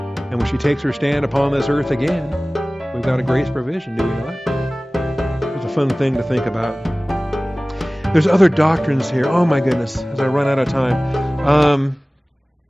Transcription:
Already playing: G2 G3 A#3 D4 G4 A#4 D5
0.16 G3 A#3 D4 G4, cowbell, high conga
0.40 D2 G3 G4 G5, cowbell, high conga, low conga
0.64 muted nylon-string guitar stroke, cowbell, high conga, low conga
0.89 A#3 A#4 D5, high conga
1.12 A1 G3 A#3 D4 G4, cowbell, high conga
1.36 G3 A#3 C#4 D4 G4 C#5 E5, cowbell, high conga
1.59 E3 G3 C#4 E4 G4 E5 G5, cowbell, high conga
1.83 G3 C#4 E4, high conga
2.07 E3 G3 C#4 E4 C#5 D5 E5, cowbell, high conga
2.32 E2 C#5, high conga
2.55 G3 G4 G5, muted nylon-string guitar stroke, cowbell, high conga
2.79 C#4 C#5 E5, high conga
3.03 C2 E3 G3 C#4 E4 D5, cowbell, high conga
3.27 G3 C#4 E4 G4 E5 G5, high conga
3.76 G4
3.99 C2 E3 G3 C4 E4 G4 C5 E5, cowbell, high conga
4.23 D5
4.46 C2 E3 G3 C4 E4 G4 C5 E5, cowbell, high conga
4.71 A4
4.94 C2 E3 G3 C4 E4 G4 C5 E5, cowbell, high conga
5.18 C2 E3 G3 C4 E4 G4 C5 E5, cowbell, high conga
5.41 D3 F3 A3 D4 F4 D5 E5, cowbell, high conga
5.65 A3 D4 F4, high conga
5.89 D3 A3 D4 F4 A4 D5, cowbell, high conga
6.14 A1 D5, high conga
6.37 F3 F4 F5, muted nylon-string guitar stroke, cowbell, high conga
6.61 A3 A4 D5 F5, high conga
6.84 G1 D3 A3 D4 F4, cowbell, high conga
7.08 G3 A3 D4 F4 G4 G5, high conga
7.32 D3 G3 A#3 D4 G4, cowbell, high conga
7.56 G3 A#3 D4 G4 A#4 D5, high conga
7.80 G3 A#3 D4 G4, cowbell, high conga
8.04 G2 G3 G4 G5, cowbell, high conga, low conga
8.28 muted nylon-string guitar stroke, cowbell, high conga
8.52 A#3 A#4 D5, high conga
8.76 A2 G3 A#3 D4 G4 D5, cowbell, high conga
9.00 G3 A#3 C#4 D4 G4 C#5 E5, cowbell, high conga
9.23 E3 G3 C#4 E4 G4 E5 G5, cowbell, high conga
9.47 G3 C#4 E4 C#5, high conga
9.71 E3 G3 C#4 E4 C#5 E5, cowbell, high conga
9.95 A2 C#5, high conga
10.19 G3 G4 E5 G5, muted nylon-string guitar stroke, cowbell, high conga
10.43 C#4 C#5 E5, high conga
10.66 C2 E3 G3 C#4 E4, cowbell, high conga
10.90 G3 C#4 E4 G4 G5, high conga
11.14 C3 E3 G3 C4 E4 G5, cowbell, high conga
11.38 E3 G3 C4 E4 C5 E5, high conga
11.62 E3 G3 C4 E4 G5, cowbell, high conga

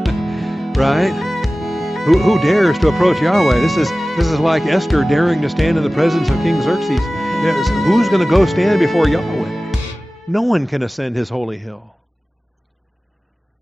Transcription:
0.05 E2 B2 E3 G#3 B3 E4, kick
0.40 E3 G#3 B3 E4
0.57 E3 G#3 B3 E4
0.74 E2 B2 E3 G#3 B3 E4 G#4, kick
1.09 E3 G#3 B3 E4
1.21 B4
1.43 G#4, kick
1.61 E3 G#3 B3 E4
1.78 E3 G#3 B3 E4
1.96 B4
2.13 E2 B2 E3 G#3 B3 E4 C#5, kick
2.47 E3 G#3 B3 E4
2.65 E3 G#3 B3 E4 B4
2.81 E2 B2 E3 G#3 B3 E4 B4, kick
3.17 E3 G#3 B3 E4
3.33 E3 G#3 B3 E4 C#5
3.51 E2 B2 E3 G#3 B3 E4, kick
3.86 E3 G#3 B3 E4 B4
4.20 G#4, kick
4.38 E3 G#3 B3 E4
4.55 E3 G#3 B3 E4
4.90 E2 B2 E3 G#3 B3 E4, kick
5.24 E3 G#3 B3 E4
5.41 E3 G#3 B3 E4
5.59 C#3 E3 G#3 C#4 E4, kick
5.93 E3 G#3 C#4 E4 F#4
6.10 G#3 C#4 E4
6.27 C#3 E3 G#3 C#4 E4 G#4, kick
6.62 E3 G#3 C#4 E4
6.97 B4, kick
7.14 G#3 C#4 E4
7.31 E3 G#3 C#4 E4
7.66 C#3 E3 G#3 C#4 E4, kick
7.99 E3 G#3 C#4 E4
8.17 G#3 C#4 E4
8.35 A2 E3 A3 C#4 E4 A4, kick
8.70 E3 A3 C#4 E4
8.87 A3 C#4 E4
9.04 A2 E3 A3 C#4 E4, kick
9.38 E3 A3 C#4 E4
9.74 kick, crash

